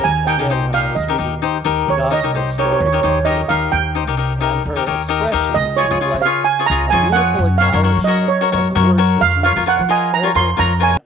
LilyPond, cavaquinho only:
\new Staff \with { instrumentName = "Cavaquinho" } { \time 4/4 \key ees \dorian \tempo 4 = 131 << { r1 | r1 | r2 r8 des''8 ees''8 f''8 | r1 |
r1 | r1 | } \\ { r8 <ees' g' bes'>16 <ees' g' bes'>16 <ees' g' c''>16 r16 <ees' g' bes'>8 r16 <ees' g' bes'>16 <ees' g' bes'>16 r16 <ees' g' c''>16 r16 <ees' g' bes'>8 | r8 <ees' g' bes'>16 <ees' g' bes'>16 <ees' g' c''>16 r16 <ees' g' bes'>8 r16 <ees' g' bes'>16 <ees' g' c''>16 r16 <ees' g' bes'>16 r16 <ees' g' bes'>8 | r8 <ees' g' c''>16 <ees' g' bes'>16 <ees' g' bes'>16 r16 <ees' g' bes'>8 r16 <ees' g' bes'>16 <ees' g' bes'>16 r16 <ees' g' bes'>16 r16 <ees' g' bes'>8 | r8 <f' aes' des''>16 <f' aes' des''>16 <f' aes' des''>16 r16 <f' aes' des''>8 r16 <f' aes' des''>16 <f' aes' des''>16 r16 <f' aes' des''>16 r16 <f' aes' des''>8 |
r8 <ges' bes' des''>16 <ges' bes' des''>16 <ges' bes' des''>16 r16 <ges' bes' des''>8 r16 <ges' bes' des''>16 <ges' bes' des''>16 r16 <ges' bes' des''>16 r16 <ges' bes' des''>8 | r8 <f' bes' des''>16 <f' bes' des''>16 <f' bes' des''>16 r16 <f' bes' ees''>8 r16 <f' bes' des''>16 <f' bes' des''>16 r16 <f' bes' des''>16 r16 <f' bes' des''>8 | } >> }